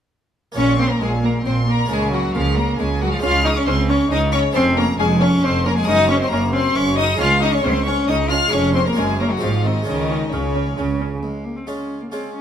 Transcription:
0.52 harpsichord A#3 C#4 F4
0.56 double bass section A#1, harpsichord A#2, cello section A#2, viola section A#3, cello C#4, violin section C#5 C#6
0.78 viola section A#3, cello C4, violin section C5 C6
0.90 cello A#3, violin section A#4 A#5
1.01 double bass section A#1, harpsichord A#2, cello section A#2, cello G#3, viola section A#3, violin section G#4 G#5
1.22 cello A#3, viola section A#3, violin section A#4 A#5
1.45 double bass section A#1, harpsichord A#2, cello section A#2, viola section A#3, cello C4, violin section C5 C6
1.67 cello A#3, viola section A#3, violin section A#4 A#5
1.85 harpsichord A#3 C#4 F4
1.89 double bass section C#2, harpsichord C#3, cello section C#3, cello G#3, viola section A#3, violin section G#4 G#5
2.12 cello F#3, viola section A#3, violin section F#4 F#5
2.34 double bass section C#2, cello section C#3, harpsichord C#3, cello F3, viola section A#3, violin section F4 F5
2.57 viola section A#3, cello A#3, violin section A#4 A#5
2.78 double bass section C#2, cello section C#3, harpsichord C#3, cello G#3, viola section A#3, violin section G#4 G#5
3.00 cello F#3, viola section A#3, violin section F#4 F#5
3.12 cello F3, violin section F4 F5
3.19 double bass section C#2, harpsichord G#3 C#4 F4, viola section C#4, cello F4
3.23 cello section C#3, harpsichord C#3, violin section F5 F6
3.44 viola section C#4, cello D#4, violin section D#5 D#6
3.56 cello C#4, violin section C#5 C#6
3.66 double bass section C#2, cello section C#3, harpsichord C#3, cello C4, viola section C#4, violin section C5 C6
3.89 viola section C#4, cello C#4, violin section C#5 C#6
4.10 double bass section C#2, harpsichord C#3, cello section C#3, viola section C#4, cello D#4, violin section D#5 D#6
4.33 viola section C#4, cello C#4, violin section C#5 C#6
4.52 double bass section F1, harpsichord G#3 C#4 F4, cello C4, viola section C#4, violin section C5
4.56 cello section F2, harpsichord F2, violin section C6
4.76 cello A#3, viola section C#4, violin section A#4 A#5
4.99 double bass section F1, cello section F2, harpsichord F2, cello G#3, viola section C#4, violin section G#4 G#5
5.20 viola section C#4, cello C#4, violin section C#5 C#6
5.43 double bass section F1, cello section F2, harpsichord F2, cello C4, viola section C#4, violin section C5 C6
5.65 cello A#3, viola section C#4, violin section A#4 A#5
5.76 cello G#3, violin section G#4 G#5
5.83 harpsichord C#4 A#4, violin section D#6
5.87 double bass section F#1, harpsichord F#2, cello section F#2, viola section C#4, cello D#4, violin section D#5
6.09 viola section C#4, cello C#4, violin section C#5 C#6
6.20 cello C4, violin section C5 C6
6.30 double bass section F#1, harpsichord F#2, cello section F#2, cello A#3, viola section C#4, violin section A#4 A#5
6.53 cello C4, viola section C#4, violin section C5 C6
6.75 double bass section F#1, harpsichord F#2, cello section F#2, viola section C#4, cello C#4, violin section C#5 C#6
6.97 viola section C#4, cello D#4, violin section D#5 D#6
7.15 harpsichord G#3 C#4 G#4
7.19 cello section C#2, harpsichord C#2, double bass section C#2, viola section C#4, cello F4, violin section F5 F6
7.40 viola section C#4, cello D#4, violin section D#5 D#6
7.52 cello C#4, violin section C#5 C#6
7.63 harpsichord C#2, cello section C#2, double bass section C#2, cello C4, viola section C#4, violin section C5 C6
7.86 cello C#4, viola section C#4, violin section C#5 C#6
8.08 harpsichord C#2, cello section C#2, double bass section C#2, viola section C#4, cello D#4, violin section D#5 D#6
8.30 viola section C#4, cello F4, violin section F5 F6
8.47 harpsichord G#3 C#4 G#4
8.52 double bass section F1, harpsichord F2, cello section F2, cello C#4, viola section C#4, violin section C#5 C#6
8.74 cello C4, viola section C#4, violin section C5 C6
8.86 cello A#3, violin section A#4 A#5
8.93 harpsichord A#3 C#4 F#4
8.97 double bass section F#1, harpsichord F#2, cello section F#2, cello G#3, viola section C#4, violin section G#4 G#5
9.19 cello A#3, viola section C#4, violin section A#4 A#5
9.31 cello F#3, violin section F#4 F#5
9.37 harpsichord G#3 C4 F#4
9.42 double bass section G#1, cello section G#2, harpsichord G#2, cello F3, viola section C4, violin section F4 F5
9.64 cello D#3, viola section C4, violin section D#4 D#5
9.82 harpsichord G#3 C#4 F4
9.87 double bass section C#2, harpsichord C#3, cello section C#3, cello D#3, viola section C#4, violin section D#4 D#5
10.10 viola section C#4
10.31 double bass section C#2, cello C#3, harpsichord C#3, cello section C#3, viola section C#4, violin section C#4 C#5
10.55 viola section C#4
10.77 double bass section C#2, cello section C#3, harpsichord C#3, viola section C#4
11.00 viola section C#4
11.22 cello section C#2, harpsichord C#2, cello G#3
11.44 cello A#3
11.57 cello C4
11.67 harpsichord G#3 C#4 F4, cello C#4, viola section G#4, violin section C#5 F5
12.01 cello A#3
12.11 harpsichord G#3 C#4 F4, cello C4, viola section G#4, violin section C#5 F5
12.34 cello C#4

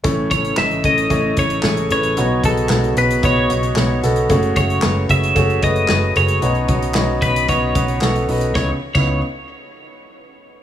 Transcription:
0.04 fingered electric bass A1, grand piano A2 E3 A3 C#4 E4 C#5, tonewheel organ C#3 E3 A3 E4 A4, kick, closed hi-hat
0.31 fingered electric bass A1, grand piano A3 C#4 E4 C#5, clean electric guitar C#5, kick, closed hi-hat
0.45 closed hi-hat
0.57 fingered electric bass A1, grand piano A3 C#4 E4 D#5, clean electric guitar E5, snare, clap
0.71 closed hi-hat
0.84 fingered electric bass A1, grand piano A3 C#4 E4 C#5, clean electric guitar D#5, kick, closed hi-hat
0.98 closed hi-hat
1.10 fingered electric bass A1, grand piano A3 C#4 E4 C#5, kick, closed hi-hat
1.37 fingered electric bass A1, grand piano A3 C#4 E4 E5, clean electric guitar C#5, kick, closed hi-hat
1.50 closed hi-hat
1.63 fingered electric bass A1, grand piano A3 C#4 E4 G#4, snare, clap
1.77 closed hi-hat
1.90 fingered electric bass A1, grand piano A3 C#4 E4 B4, clean electric guitar C#5, closed hi-hat
2.03 closed hi-hat
2.17 fingered electric bass B1, grand piano B2 F#3 B3 D#4 F#4 C#5, tonewheel organ F#3 B3 D#4 F#4, closed hi-hat
2.43 fingered electric bass B1, grand piano B3 D#4 F#4 G#4, clean electric guitar A4, kick, closed hi-hat
2.57 closed hi-hat
2.69 fingered electric bass B1, grand piano B3 D#4 F#4 C#5, snare, clap
2.84 closed hi-hat
2.97 fingered electric bass B1, grand piano B3 D#4 F#4 C#5, clean electric guitar B4, closed hi-hat
3.11 closed hi-hat
3.23 fingered electric bass B1, grand piano B3 D#4 F#4 C#5, clean electric guitar C#5, kick, closed hi-hat
3.49 fingered electric bass B1, grand piano B3 D#4 F#4 C#5, closed hi-hat
3.63 closed hi-hat
3.76 fingered electric bass B1, grand piano B3 D#4 F#4 C#5, snare, clap
4.03 fingered electric bass B1, grand piano B3 D#4 F#4 A4, snare, closed hi-hat
4.16 closed hi-hat
4.30 fingered electric bass F#1, grand piano C#3 A3 F#4 G#4 C#5, tonewheel organ G#3 A3, kick, closed hi-hat
4.43 closed hi-hat
4.56 fingered electric bass F#1, grand piano A3 F#4 G#4 E5, clean electric guitar C#5, kick, closed hi-hat
4.70 closed hi-hat
4.82 fingered electric bass F#1, grand piano A3 F#4 G#4 B4, snare, clap
5.09 fingered electric bass F#1, grand piano A3 F#4 G#4 C#5, clean electric guitar E5, kick, closed hi-hat
5.23 closed hi-hat
5.35 fingered electric bass F#1, grand piano A3 F#4 G#4 C#5, kick, closed hi-hat
5.50 closed hi-hat
5.62 fingered electric bass F#1, grand piano A3 F#4 G#4 B4, clean electric guitar D#5, kick, closed hi-hat
5.76 closed hi-hat
5.88 fingered electric bass F#1, grand piano A3 F#4 G#4 B4, snare, clap
6.16 fingered electric bass F#1, grand piano A3 F#4 G#4 C#5, clean electric guitar C#5, closed hi-hat
6.28 closed hi-hat
6.42 fingered electric bass B1, grand piano B2 F#3 B3 D#4 F#4 C#5, tonewheel organ D#3 B3 C#4, closed hi-hat
6.55 closed hi-hat
6.68 fingered electric bass B1, grand piano B3 D#4 F#4 D#5, kick, closed hi-hat
6.82 closed hi-hat
6.94 fingered electric bass B1, grand piano B3 D#4 F#4 C#5, snare, clap
7.22 fingered electric bass B1, grand piano B3 D#4 F#4 C#5, clean electric guitar B4, kick, closed hi-hat
7.36 closed hi-hat
7.48 fingered electric bass B1, grand piano B3 D#4 F#4 C#5, clean electric guitar C#5, kick, closed hi-hat
7.75 fingered electric bass B1, grand piano B3 D#4 F#4 B4, kick, closed hi-hat
7.88 closed hi-hat
8.01 fingered electric bass B1, grand piano B3 D#4 F#4 A4, snare, clap
8.16 closed hi-hat
8.28 fingered electric bass B1, grand piano B3 D#4 F#4 B4, open hi-hat
8.41 closed hi-hat
8.55 fingered electric bass C#2, grand piano C#2 B3 D#4 E4 C#5, tonewheel organ C#3 E3 B3 D#4 G#4, clean electric guitar C#5, kick, snare
8.95 fingered electric bass C#2, grand piano C#2 B3 D#4 E4 C#5, clean electric guitar C#5, kick, crash

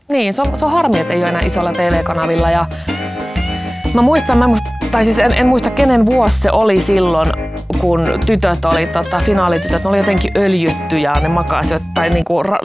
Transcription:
0.44 fingered electric bass G#2, upright piano D#3 G#3 C4 D#4 G#4, muted clean electric guitar stroke, kick, closed hi-hat
0.77 muted clean electric guitar stroke, snare, closed hi-hat
0.93 clean electric guitar G#2 D#3 G#3 C4, fingered electric bass A#2, lead electric guitar C5, snare, closed hi-hat
1.25 upright piano D#3 G#3 C4 D#4 G#4, lead electric guitar B4, muted clean electric guitar stroke, snare, closed hi-hat
1.41 fingered electric bass G#2, clean electric guitar G#2 D#3 G#3 C4, kick, snare, closed hi-hat
1.74 lead electric guitar C5, muted clean electric guitar stroke, snare, closed hi-hat
1.90 fingered electric bass F2, muted clean electric guitar stroke, kick, snare, closed hi-hat
2.22 clean electric guitar G#2 D#3 G#3 C4, lead electric guitar D#5, muted fingered electric bass stroke, closed hi-hat
2.39 fingered electric bass D#2, muted clean electric guitar stroke, kick, closed hi-hat
2.71 muted clean electric guitar stroke, closed hi-hat
2.87 fingered electric bass F#2, clean electric guitar G#2 D#3 G#3 C4, lead electric guitar F#5, snare, closed hi-hat
3.19 upright piano D#3 G#3 C4 D#4 G#4, muted fingered electric bass stroke, muted clean electric guitar stroke, closed hi-hat
3.36 fingered electric bass F2, clean electric guitar G#2 D#3 G#3 C4, lead electric guitar F#5, kick, closed hi-hat
3.67 muted clean electric guitar stroke, closed hi-hat
3.84 fingered electric bass D#2, muted clean electric guitar stroke, kick, snare, closed hi-hat
4.16 clean electric guitar G#2 D#3 G#3 C4, lead electric guitar G#5, closed hi-hat
4.32 fingered electric bass C2, muted clean electric guitar stroke, kick, closed hi-hat
4.65 muted clean electric guitar stroke, closed hi-hat
4.81 fingered electric bass A#1, clean electric guitar G#2 D#3 G#3 C4, snare, closed hi-hat
5.14 upright piano D#3 G#3 C4 D#4 G#4, muted clean electric guitar stroke, closed hi-hat
5.30 fingered electric bass G#1, clean electric guitar G#2 D#3 G#3 C4, kick, closed hi-hat
5.62 upright piano D#3 G#3 C4 D#4 G#4, muted clean electric guitar stroke, closed hi-hat
5.79 fingered electric bass A#1, muted clean electric guitar stroke, kick, snare, closed hi-hat
6.10 clean electric guitar G#2 D#3 G#3 C4, closed hi-hat
6.27 fingered electric bass C2, muted clean electric guitar stroke, kick, closed hi-hat
6.59 muted clean electric guitar stroke, closed hi-hat
6.76 fingered electric bass A#1, clean electric guitar G#2 D#3 G#3 C4, snare, closed hi-hat
7.09 muted clean electric guitar stroke, closed hi-hat
7.25 fingered electric bass G#1, clean electric guitar G#2 D#3 G#3 C4, kick, closed hi-hat
7.57 muted clean electric guitar stroke, closed hi-hat
7.73 fingered electric bass C2, muted clean electric guitar stroke, kick, snare, closed hi-hat
8.05 clean electric guitar G#2 D#3 G#3 C4, upright piano F3 G#3 C#4 F4 G#4, closed hi-hat
8.22 fingered electric bass C#2, muted clean electric guitar stroke, kick, closed hi-hat
8.54 muted clean electric guitar stroke, closed hi-hat
8.71 fingered electric bass D#2, clean electric guitar C#3 F3 G#3 C#4, lead electric guitar D#5, snare, closed hi-hat
9.03 lead electric guitar C#5, muted clean electric guitar stroke, closed hi-hat
9.19 fingered electric bass F2, clean electric guitar C#3 F3 G#3 C#4, kick, closed hi-hat
9.53 lead electric guitar D#5, muted clean electric guitar stroke, snare, closed hi-hat
9.69 fingered electric bass F#2, muted clean electric guitar stroke, kick, snare, closed hi-hat
10.00 clean electric guitar C#3 F3 G#3 C#4, upright piano F3 G#3 C#4 F4 G#4, lead electric guitar F5, closed hi-hat
10.17 fingered electric bass G#2, muted clean electric guitar stroke, kick, closed hi-hat
10.50 muted clean electric guitar stroke, closed hi-hat
10.66 fingered electric bass F2, clean electric guitar C#3 F3 G#3 C#4, lead electric guitar G#5, snare, closed hi-hat
10.99 muted clean electric guitar stroke, muted fingered electric bass stroke, closed hi-hat
11.15 fingered electric bass C#2, clean electric guitar C#3 F3 G#3 C#4, lead electric guitar G#5, kick, closed hi-hat
11.47 muted clean electric guitar stroke, snare, closed hi-hat
11.63 fingered electric bass F2, muted clean electric guitar stroke, kick, snare, closed hi-hat
11.95 clean electric guitar C#3 F3 G#3 C#4, upright piano D#3 G#3 C4 D#4 G#4, lead electric guitar F#5, closed hi-hat
12.12 fingered electric bass D#2, muted clean electric guitar stroke, kick, closed hi-hat

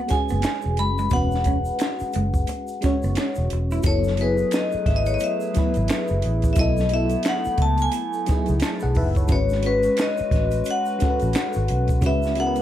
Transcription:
Already playing: fm electric piano G#3 C#4 F#4 B4, vibraphone F#5
0.08 fm electric piano G#3 C#4 F#4, vibraphone G#5, muted clean electric guitar stroke, kick, snare, closed hi-hat, shaker
0.12 fm electric piano G#4, muted fingered electric bass stroke
0.29 fingered electric bass F#1, clean electric guitar B3, shaker
0.42 finger snap, muted clean electric guitar stroke, snare, closed hi-hat, shaker
0.62 shaker
0.66 fingered electric bass E1
0.77 fingered electric bass F#1, clean electric guitar G#3, vibraphone B5, closed hi-hat
0.98 clean electric guitar G#3, shaker
1.10 fingered electric bass E1, fm electric piano G#3 C#4, clean electric guitar B3, vibraphone F#5, kick, closed hi-hat, shaker
1.14 fm electric piano F#4 B4
1.31 snare, shaker
1.44 clean electric guitar C#4, kick, closed hi-hat, shaker
1.65 shaker
1.79 finger snap, snare, closed hi-hat, shaker
1.99 muted fingered electric bass stroke, shaker
2.12 fingered electric bass F#1, clean electric guitar G#3, closed hi-hat, shaker
2.34 kick, shaker
2.47 muted clean electric guitar stroke, closed hi-hat, shaker
2.68 shaker
2.81 fm electric piano G#3 C#4 F#4, clean electric guitar C#4, kick, snare, closed hi-hat, shaker
2.85 fm electric piano C#5, muted fingered electric bass stroke
3.03 fingered electric bass F#1, clean electric guitar B3, shaker
3.15 clean electric guitar C#4, finger snap, snare, closed hi-hat, shaker
3.35 fingered electric bass E1, shaker
3.50 fingered electric bass E1, muted clean electric guitar stroke, closed hi-hat
3.71 clean electric guitar E4, shaker
3.83 fingered electric bass F#1, fm electric piano F#3 B3 E4, analog synth pad F#3 A3 E4 G#4 B4, vibraphone C#5, kick, closed hi-hat, shaker
3.88 fm electric piano A4
4.04 snare, shaker
4.17 fm electric piano F#3 B3 E4, vibraphone B4, closed hi-hat
4.22 fm electric piano G#4
4.37 shaker
4.51 vibraphone D#5, finger snap, snare, closed hi-hat, shaker
4.72 muted fingered electric bass stroke, shaker
4.86 fingered electric bass G#1, vibraphone E5, kick, snare, closed hi-hat
4.96 vibraphone D#5
5.06 vibraphone C#5, closed hi-hat, shaker
5.14 vibraphone D#5
5.19 closed hi-hat, shaker
5.24 vibraphone E5
5.40 shaker
5.54 fm electric piano F#3 B3 E4, muted fingered electric bass stroke, kick, snare, closed hi-hat, shaker
5.59 fm electric piano B4
5.74 fingered electric bass G#1, closed hi-hat, shaker
5.88 finger snap, snare, closed hi-hat, shaker
6.08 fingered electric bass F#1, shaker
6.22 fingered electric bass A1, closed hi-hat
6.42 kick, closed hi-hat, shaker
6.53 fm electric piano F#3, vibraphone E5, kick, closed hi-hat, shaker
6.57 fingered electric bass B1, analog synth pad A3 B3, fm electric piano B3 E4 A4, vibraphone D#5
6.77 snare, shaker
6.89 fm electric piano F#3 B3, closed hi-hat
6.94 fm electric piano E4 A4, vibraphone E5
7.09 closed hi-hat, shaker
7.23 finger snap, snare, closed hi-hat, shaker
7.28 vibraphone F#5
7.45 muted fingered electric bass stroke, shaker
7.58 fingered electric bass C#2, kick, closed hi-hat
7.62 vibraphone A5
7.78 closed hi-hat, shaker
7.82 vibraphone G#5
7.92 closed hi-hat, shaker
8.13 shaker
8.26 fm electric piano F#3 B3 D#4, muted fingered electric bass stroke, kick, snare, closed hi-hat, shaker
8.31 fm electric piano G#4
8.37 fm electric piano E4
8.46 fingered electric bass C#2, closed hi-hat, shaker
8.60 fm electric piano A5, finger snap, snare, closed hi-hat, shaker
8.80 fm electric piano G#4 F#5, shaker
8.84 fingered electric bass B1
8.95 fingered electric bass F#1, fm electric piano B4 E5, kick, open hi-hat
9.15 fm electric piano C#5, kick, closed hi-hat, shaker
9.28 fingered electric bass G#1, fm electric piano G#3 C#4 F#4, analog synth pad G#3 F#4 B4, kick, closed hi-hat, shaker
9.32 fm electric piano B4, vibraphone C#5
9.49 snare, shaker
9.63 fm electric piano G#3 C#4 F#4, vibraphone B4, closed hi-hat
9.67 fm electric piano C#5
9.83 closed hi-hat, shaker
9.97 finger snap, snare, closed hi-hat, shaker
10.01 vibraphone D#5
10.17 muted fingered electric bass stroke, shaker
10.31 fingered electric bass A1, kick, snare, closed hi-hat
10.51 closed hi-hat, shaker
10.65 closed hi-hat, shaker
10.71 vibraphone F#5
10.86 shaker
10.99 fm electric piano G#3 C#4 F#4, kick, snare, closed hi-hat, shaker
11.03 fm electric piano A4, muted fingered electric bass stroke
11.10 fm electric piano B4
11.19 fingered electric bass A1, closed hi-hat, shaker
11.33 finger snap, snare, closed hi-hat, shaker
11.53 fingered electric bass G#1, shaker
11.68 fingered electric bass B1, closed hi-hat
11.88 kick, closed hi-hat, shaker
12.01 fingered electric bass C#2, analog synth pad C#3 B3 C#4 E4, fm electric piano G#3 C#4 F#4, kick, closed hi-hat, shaker
12.06 fm electric piano B4, vibraphone E5
12.23 snare, shaker
12.35 fm electric piano G#3 C#4 F#4, closed hi-hat
12.40 fm electric piano A#4, vibraphone F#5
12.47 fm electric piano B4
12.56 closed hi-hat, shaker

